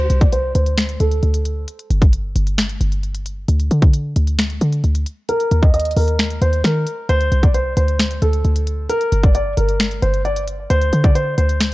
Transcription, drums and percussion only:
0.10 closed hi-hat
0.21 kick, closed hi-hat
0.32 closed hi-hat
0.55 closed hi-hat
0.66 closed hi-hat
0.78 finger snap, snare, closed hi-hat
0.89 closed hi-hat
1.00 closed hi-hat
1.11 closed hi-hat
1.23 closed hi-hat
1.34 closed hi-hat
1.45 closed hi-hat
1.68 closed hi-hat
1.79 closed hi-hat
1.91 closed hi-hat
2.02 kick, closed hi-hat
2.13 closed hi-hat
2.36 closed hi-hat
2.47 closed hi-hat
2.58 finger snap, snare, closed hi-hat
2.69 closed hi-hat
2.81 closed hi-hat
2.92 closed hi-hat
3.03 closed hi-hat
3.15 closed hi-hat
3.26 closed hi-hat
3.48 closed hi-hat
3.60 closed hi-hat
3.71 closed hi-hat
3.82 kick, closed hi-hat
3.93 closed hi-hat
4.16 closed hi-hat
4.27 closed hi-hat
4.39 finger snap, snare, closed hi-hat
4.50 closed hi-hat
4.61 closed hi-hat
4.73 closed hi-hat
4.84 closed hi-hat
4.95 closed hi-hat
5.06 closed hi-hat
5.29 closed hi-hat
5.40 closed hi-hat
5.51 closed hi-hat
5.63 kick, closed hi-hat
5.74 closed hi-hat
5.80 closed hi-hat
5.85 closed hi-hat
5.91 closed hi-hat
5.97 open hi-hat
6.08 closed hi-hat
6.19 finger snap, snare, closed hi-hat
6.30 closed hi-hat
6.42 closed hi-hat
6.53 closed hi-hat
6.64 finger snap, snare, closed hi-hat
6.87 closed hi-hat
7.09 closed hi-hat
7.21 closed hi-hat
7.32 closed hi-hat
7.43 kick, closed hi-hat
7.54 closed hi-hat
7.77 closed hi-hat
7.88 closed hi-hat
7.99 finger snap, snare, closed hi-hat
8.11 closed hi-hat
8.22 closed hi-hat
8.33 closed hi-hat
8.45 closed hi-hat
8.56 closed hi-hat
8.67 closed hi-hat
8.90 closed hi-hat
9.01 closed hi-hat
9.12 closed hi-hat
9.23 kick, closed hi-hat
9.35 closed hi-hat
9.57 closed hi-hat
9.69 closed hi-hat
9.80 finger snap, snare, closed hi-hat
9.91 closed hi-hat
10.02 closed hi-hat
10.14 closed hi-hat
10.25 closed hi-hat
10.36 closed hi-hat
10.48 closed hi-hat
10.70 closed hi-hat
10.82 closed hi-hat
10.93 closed hi-hat
11.04 kick, closed hi-hat
11.15 closed hi-hat
11.38 closed hi-hat
11.49 closed hi-hat
11.60 finger snap, snare, closed hi-hat

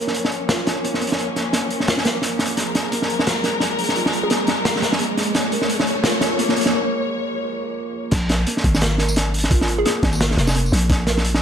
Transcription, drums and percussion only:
0.08 snare
0.14 closed hi-hat
0.25 snare
0.32 closed hi-hat
0.49 snare, closed hi-hat
0.67 snare, closed hi-hat
0.84 closed hi-hat
0.94 snare
1.02 closed hi-hat
1.07 closed hi-hat
1.12 snare
1.18 closed hi-hat
1.36 snare, closed hi-hat
1.53 snare, closed hi-hat
1.70 closed hi-hat
1.80 snare
1.88 snare, closed hi-hat
1.98 snare
2.05 snare, closed hi-hat
2.22 snare, closed hi-hat
2.39 snare, closed hi-hat
2.45 closed hi-hat
2.57 snare, closed hi-hat
2.75 snare, closed hi-hat
2.92 closed hi-hat
3.02 snare
3.10 closed hi-hat
3.19 snare
3.27 snare, closed hi-hat
3.44 snare, closed hi-hat
3.60 snare, closed hi-hat
3.79 closed hi-hat
3.84 closed hi-hat
3.89 snare
3.96 closed hi-hat
4.06 snare
4.13 closed hi-hat
4.30 snare, closed hi-hat
4.47 snare, closed hi-hat
4.65 snare, closed hi-hat
4.76 snare
4.82 snare, closed hi-hat
4.92 snare
4.99 closed hi-hat
5.17 snare, closed hi-hat
5.23 closed hi-hat
5.35 snare, closed hi-hat
5.52 closed hi-hat
5.62 snare
5.69 closed hi-hat
5.80 snare
5.87 closed hi-hat
6.04 snare, closed hi-hat
6.21 snare, closed hi-hat
6.39 closed hi-hat
6.49 snare
6.56 closed hi-hat
6.61 closed hi-hat
6.66 snare
8.11 kick, snare, closed hi-hat, crash
8.29 snare, closed hi-hat
8.47 closed hi-hat
8.57 snare
8.64 kick, closed hi-hat
8.75 snare, tambourine
8.81 snare, closed hi-hat
8.98 snare, closed hi-hat
9.09 tambourine
9.16 snare, closed hi-hat
9.34 closed hi-hat
9.38 closed hi-hat
9.44 snare
9.51 kick, closed hi-hat
9.61 snare
9.68 closed hi-hat
9.85 snare, closed hi-hat
10.03 kick, snare, closed hi-hat
10.13 tambourine
10.20 snare, closed hi-hat
10.31 snare
10.38 snare, closed hi-hat
10.47 snare, tambourine
10.55 closed hi-hat
10.66 tambourine
10.72 snare, closed hi-hat
10.77 closed hi-hat
10.89 kick, snare, closed hi-hat
11.07 snare, closed hi-hat
11.17 snare
11.24 closed hi-hat
11.35 snare

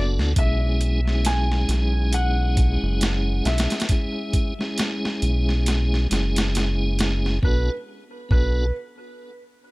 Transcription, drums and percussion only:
0.19 snare
0.36 kick, closed hi-hat
0.81 closed hi-hat
1.08 snare
1.25 snare, closed hi-hat
1.52 snare
1.69 snare, closed hi-hat
2.13 closed hi-hat
2.57 kick, closed hi-hat
3.01 snare, closed hi-hat
3.45 snare, closed hi-hat
3.58 snare, closed hi-hat
3.70 snare, closed hi-hat
3.80 snare, closed hi-hat
3.89 kick, closed hi-hat
4.33 kick, closed hi-hat
4.61 snare
4.78 snare, closed hi-hat
5.05 snare
5.22 closed hi-hat
5.49 snare
5.66 snare, closed hi-hat
5.94 snare
6.11 snare, closed hi-hat
6.36 snare, closed hi-hat
6.55 snare, closed hi-hat
6.99 snare, closed hi-hat
7.26 snare
7.43 kick
8.31 kick

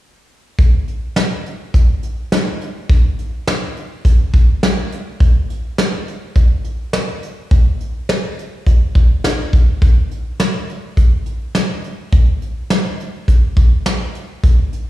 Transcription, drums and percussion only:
0.58 kick, closed hi-hat
0.88 closed hi-hat
1.16 snare, closed hi-hat
1.46 closed hi-hat
1.74 kick, closed hi-hat
2.03 closed hi-hat
2.32 snare, closed hi-hat
2.61 closed hi-hat
2.89 kick, closed hi-hat
3.19 closed hi-hat
3.47 snare, closed hi-hat
3.77 closed hi-hat
4.05 kick, closed hi-hat
4.34 kick, closed hi-hat
4.63 snare, closed hi-hat
4.92 closed hi-hat
5.20 kick, closed hi-hat
5.50 closed hi-hat
5.78 snare, closed hi-hat
6.08 closed hi-hat
6.36 kick, closed hi-hat
6.64 closed hi-hat
6.93 snare, closed hi-hat
7.23 closed hi-hat
7.51 kick, closed hi-hat
7.80 closed hi-hat
8.09 snare, closed hi-hat
8.39 closed hi-hat
8.67 kick, closed hi-hat
8.95 kick, closed hi-hat
9.24 snare, closed hi-hat
9.53 kick, closed hi-hat
9.82 kick, closed hi-hat
10.11 closed hi-hat
10.39 snare, closed hi-hat
10.69 closed hi-hat
10.97 kick, closed hi-hat
11.26 closed hi-hat
11.55 snare, closed hi-hat
11.84 closed hi-hat
12.12 kick, closed hi-hat
12.42 closed hi-hat
12.70 snare, closed hi-hat
13.00 closed hi-hat
13.28 kick, closed hi-hat
13.57 kick, closed hi-hat
13.86 snare, closed hi-hat
14.15 closed hi-hat
14.43 kick, closed hi-hat
14.73 closed hi-hat

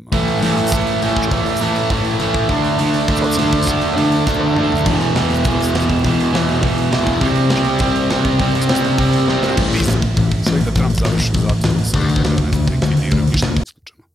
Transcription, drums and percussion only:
0.12 kick, open hi-hat
0.28 open hi-hat
0.42 open hi-hat
0.57 open hi-hat
0.72 kick, open hi-hat
0.87 open hi-hat
1.02 open hi-hat
1.16 kick, open hi-hat
1.31 kick, open hi-hat
1.46 open hi-hat
1.61 open hi-hat
1.76 open hi-hat
1.90 kick, open hi-hat
2.05 open hi-hat
2.20 open hi-hat
2.34 kick, open hi-hat
2.49 kick, open hi-hat
2.64 open hi-hat
2.79 open hi-hat
2.94 open hi-hat
3.08 kick, open hi-hat
3.24 open hi-hat
3.39 open hi-hat
3.52 kick, open hi-hat
3.66 kick, open hi-hat
3.82 open hi-hat
3.98 open hi-hat
4.12 open hi-hat
4.27 kick, snare
4.56 mid tom
4.72 floor tom
4.86 kick, open hi-hat, crash
5.01 open hi-hat
5.16 snare, open hi-hat
5.30 open hi-hat
5.45 kick, open hi-hat
5.61 open hi-hat
5.75 snare, open hi-hat
5.90 kick, open hi-hat
6.05 kick, open hi-hat
6.20 open hi-hat
6.35 snare, open hi-hat
6.49 open hi-hat
6.63 kick, open hi-hat
6.78 open hi-hat
6.93 snare, open hi-hat
7.07 kick, open hi-hat
7.21 kick, open hi-hat
7.36 open hi-hat
7.50 snare, open hi-hat
7.65 open hi-hat
7.79 kick, open hi-hat
7.96 open hi-hat
8.10 snare, open hi-hat
8.25 kick, open hi-hat
8.40 kick, open hi-hat
8.55 open hi-hat
8.69 snare, open hi-hat
8.85 open hi-hat
8.98 kick, open hi-hat
9.13 open hi-hat
9.28 snare
9.43 snare
9.57 kick, crash
9.73 open hi-hat
9.80 kick
9.88 snare, open hi-hat
10.02 kick, open hi-hat
10.17 kick, open hi-hat
10.31 kick, open hi-hat
10.46 snare, open hi-hat
10.61 open hi-hat
10.75 kick, open hi-hat
10.90 open hi-hat
10.98 kick
11.05 snare, open hi-hat
11.20 kick, open hi-hat
11.34 kick, open hi-hat
11.49 kick, open hi-hat
11.64 snare, open hi-hat
11.78 open hi-hat
11.93 kick, open hi-hat
12.10 open hi-hat
12.16 kick
12.24 snare, open hi-hat
12.38 kick, open hi-hat
12.53 kick, open hi-hat
12.68 kick, open hi-hat
12.82 snare, open hi-hat
12.97 open hi-hat
13.11 kick, open hi-hat
13.27 open hi-hat
13.34 kick
13.42 snare, open hi-hat
13.57 kick, open hi-hat

